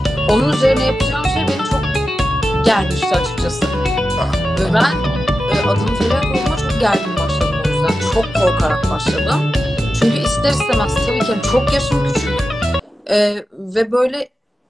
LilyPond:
<<
  \new Staff \with { instrumentName = "Clean electric guitar" } { \time 9/8 \key d \lydian \tempo 4. = 84 d''16 cis''16 b'16 a'16 d''16 a'16 d''16 a'16 cis''16 a'16 fis'16 a'16 gis'16 a'8 cis''16 gis'16 fis'16 | cis''8 a'8 cis''8 a'16 fis'16 b'16 a'16 gis'8 cis''16 b'16 fis'16 b'8 r16 | d''16 cis''16 b'16 a'16 d''16 b'16 d''16 b'16 d''16 b'16 gis'16 b'16 a'16 b'8 d''16 gis'16 fis'16 | d''16 a'16 cis''16 a'16 e''16 cis''16 d''16 cis''16 d''16 cis''16 b'8 a'16 b'16 cis''16 d''16 e''16 cis''16 |
a'16 cis''16 a'8 b'16 cis''16 a'8 cis''8 a'8 d''8 d''8 cis''16 gis'16 | cis''16 a'16 cis''16 a'16 e''16 cis''16 d''16 cis''16 d''16 cis''16 b'8 a'16 b'16 cis''16 d''16 e''16 cis''16 | }
  \new Staff \with { instrumentName = "Fingered electric bass" } { \clef bass \time 9/8 \key d \lydian d,8. d8 a,,8. a,,16 r16 cis,16 fis,8 r16 d,8 cis,16 r16 | cis,8 r16 cis,16 r16 cis,8 r16 cis,16 r16 e,16 r16 cis,8. fis,,8 cis,16 | e,8. e8 b,,8. b,,16 r16 d,16 gis,8 r16 e,8 d,16 r16 | d,16 d,8 r8. cis,16 d,8. d8 fis,8 r8 a,,8~ |
a,,8 fis,16 r16 d,16 d,16 d8 cis,8 a,,8 d8 r16 a,,16 d,16 r16 | cis,16 cis,8 r8. gis,,16 cis,8. cis8 cis,8 r8 e,8 | }
  \new DrumStaff \with { instrumentName = "Drums" } \drummode { \time 9/8 <hh bd>8 <hh bd sn>8 <hh sn>8 <hh sn>8 <hh bd sn>8 <hh bd>8 <hh sn>8 <hh bd>8 hh8 | <hh bd>8 <hh bd>8 <hh sn>8 hh8 <hh bd sn>8 <hh bd>8 <hh sn>8 <hh bd sn>8 hh8 | <hh bd>8 <hh bd>8 <hh sn>8 tommh8 <bd tommh>8 sn8 toml16 bd16 sn16 tomfh16 bd16 sn16 | <hh bd>8 <hh bd>8 <hh sn>8 hh8 <hh bd>8 <hh bd>8 <hh sn>8 <hh bd sn>8 <hh sn>8 |
<hh bd>8 <hh bd>8 <hh sn>8 hh8 <hh bd>8 <hh bd>8 <hh sn>8 <hh bd>8 hh8 | <hh bd>8 <hh bd sn>8 <hh sn>8 <hh sn>8 <hh bd>8 <hh bd>8 <hh sn>8 <hh bd>8 hh8 | }
>>